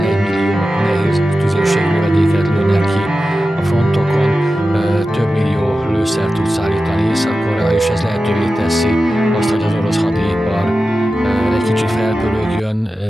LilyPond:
<<
  \new Staff \with { instrumentName = "Vibraphone" } { \time 5/4 \key a \minor \tempo 4 = 119 g'8 d'4 g'8 f'8 g'8 g'8 f'8 e'8 f'8 | g'8 d'4 g'8 f'8 g'8 g'8 f'8 e'8 f'8 | a'4 g'8 e'8 g'8 e'8 g'8 e'8 c'8 e'8 | b'4 gis'8 e'8 gis'8 e'8 gis'8 e'8 d'8 e'8 |
a'4 g'8 f'8 a'8 f'8 a'8 f'8 d'8 f'8 | }
  \new Staff \with { instrumentName = "Harmonium" } { \time 5/4 \key a \minor <g b' f''>1~ <g b' f''>4~ | <g b' f''>1~ <g b' f''>4 | <a g' c''>1~ <a g' c''>4 | <e d' gis'>1~ <e d' gis'>4 |
<c d f'>1~ <c d f'>4 | }
  \new Staff \with { instrumentName = "Cello" } { \clef bass \time 5/4 \key a \minor g4 f4 d4 f8 e8 d4 | f8 g8 e4 d2 f4 | d4 c4 e4 e4 g4 | e4 gis4 b4 a8 gis8 e4 |
f4 a4 b4 a4 g8 f8 | }
  \new Staff \with { instrumentName = "Cello" } { \clef bass \time 5/4 \key a \minor g,4 d4 g,4 d4 g,4 | g,4 d4 g,4 d4 g,4 | a,4 e,4 a,4 e,4 a,4 | e,4 b,4 e,4 b,4 a,4 |
d,4 a,4 d,4 a,4 d,4 | }
>>